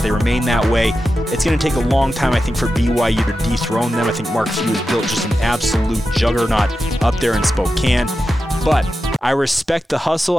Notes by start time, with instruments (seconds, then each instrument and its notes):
Already playing: synth drone E3
0.10 analog synth bass E1, acid bass B3, closed hi-hat, shaker
0.20 acid bass E3, analog synth lead B4, kick, closed hi-hat, shaker
0.31 analog synth bass E1, acid bass F#3, closed hi-hat
0.42 open hi-hat, shaker
0.52 analog synth bass E1, acid bass E4, analog synth lead A4, closed hi-hat, shaker
0.63 kick, clap, closed hi-hat, shaker
0.74 analog synth bass A1, closed hi-hat
0.84 analog synth bass A1, analog synth lead F#4, open hi-hat, shaker
0.95 analog synth bass A1, closed hi-hat, shaker
1.06 acid bass G3, kick, closed hi-hat, shaker
1.16 analog synth bass E1, acid bass E4, analog synth lead A4, closed hi-hat
1.27 acid bass F#3, open hi-hat, shaker
1.38 analog synth bass E1, closed hi-hat, shaker
1.48 acid bass E3, kick, clap, closed hi-hat, shaker
1.59 acid bass E4, analog synth lead G4, closed hi-hat
1.69 analog synth bass F#1, acid bass E3, open hi-hat, shaker
1.80 analog synth bass F#1, acid bass B3, closed hi-hat, shaker
1.91 acid bass E3, analog synth lead B4, kick, closed hi-hat, shaker
2.01 analog synth bass E1, acid bass F#3, open hi-hat
2.12 open hi-hat, shaker
2.23 analog synth bass E1, acid bass E4, analog synth lead A4, closed hi-hat, shaker
2.33 kick, clap, closed hi-hat, shaker
2.44 analog synth bass E1, closed hi-hat
2.55 analog synth bass D1, open hi-hat, shaker
2.65 analog synth bass E1, analog synth lead B4, closed hi-hat, shaker
2.76 acid bass G3, kick, closed hi-hat, shaker
2.86 analog synth bass E1, acid bass E4, analog synth lead B4, closed hi-hat
2.97 acid bass F#3, open hi-hat, shaker
3.08 analog synth bass E1, closed hi-hat, shaker
3.18 acid bass E3, analog synth lead B4, kick, clap, closed hi-hat, shaker
3.29 acid bass E4, closed hi-hat
3.39 analog synth bass E1, acid bass E3, open hi-hat, shaker
3.50 analog synth bass E1, acid bass B3, closed hi-hat, shaker
3.61 acid bass E3, analog synth lead B4, closed hi-hat, shaker
3.72 acid bass F#3, closed hi-hat, shaker
3.82 clap, open hi-hat, shaker
3.93 acid bass E4, analog synth lead A4, shaker
4.04 clap, closed hi-hat, shaker
4.14 closed hi-hat
4.25 analog synth lead F#4, open hi-hat, shaker
4.35 closed hi-hat, shaker
4.46 acid bass G3, snare, closed hi-hat, shaker
4.57 acid bass E4, analog synth lead A4, snare, closed hi-hat, shaker
4.67 acid bass F#3, open hi-hat, shaker
4.74 acid bass F#4, snare, closed hi-hat, shaker
4.89 acid bass E4, snare, clap, closed hi-hat, shaker
4.99 acid bass B3, analog synth lead B4, snare, closed hi-hat, shaker
5.10 acid bass E3, open hi-hat, shaker
5.17 acid bass F#3, snare, closed hi-hat, shaker
5.31 synth drone E3, acid bass E3, analog synth lead B4, kick, closed hi-hat, crash, shaker
5.42 analog synth bass E1, acid bass F#3, open hi-hat
5.52 open hi-hat, shaker
5.63 analog synth bass E1, acid bass E4, analog synth lead A4, closed hi-hat, shaker
5.73 kick, clap, closed hi-hat, shaker
5.84 analog synth bass E1, closed hi-hat
5.94 analog synth bass D1, open hi-hat, shaker
6.06 analog synth bass E1, analog synth lead B4, closed hi-hat, shaker
6.16 acid bass G3, kick, closed hi-hat, shaker
6.27 analog synth bass E1, acid bass E4, analog synth lead B4, closed hi-hat
6.38 acid bass F#3, open hi-hat, shaker
6.48 analog synth bass E1, closed hi-hat, shaker
6.59 acid bass E3, analog synth lead B4, kick, clap, closed hi-hat, shaker
6.69 acid bass E4, closed hi-hat
6.79 analog synth bass E1, acid bass E3, open hi-hat, shaker
6.91 analog synth bass E1, acid bass B3, closed hi-hat, shaker
7.01 acid bass E3, analog synth lead B4, kick, closed hi-hat, shaker
7.12 analog synth bass E1, acid bass F#3, closed hi-hat
7.23 open hi-hat, shaker
7.33 analog synth bass E1, acid bass E4, analog synth lead A4, closed hi-hat, shaker
7.44 kick, clap, closed hi-hat, shaker
7.55 analog synth bass A1, closed hi-hat
7.65 analog synth bass A1, analog synth lead F#4, open hi-hat, shaker
7.76 analog synth bass A1, closed hi-hat, shaker
7.86 acid bass G3, kick, closed hi-hat, shaker
7.97 analog synth bass E1, acid bass E4, analog synth lead A4, closed hi-hat
8.08 acid bass F#3, open hi-hat, shaker
8.18 analog synth bass E1, closed hi-hat, shaker
8.29 acid bass E3, kick, clap, closed hi-hat, shaker
8.40 acid bass E4, analog synth lead G4, closed hi-hat
8.50 analog synth bass F#1, acid bass E3, open hi-hat, shaker
8.61 analog synth bass F#1, acid bass B3, closed hi-hat, shaker
8.72 acid bass E3, analog synth lead A4, kick, closed hi-hat, shaker
8.82 analog synth bass E1, acid bass F#3, open hi-hat
8.93 open hi-hat, shaker
9.03 analog synth bass E1, acid bass E4, analog synth lead G4, closed hi-hat, shaker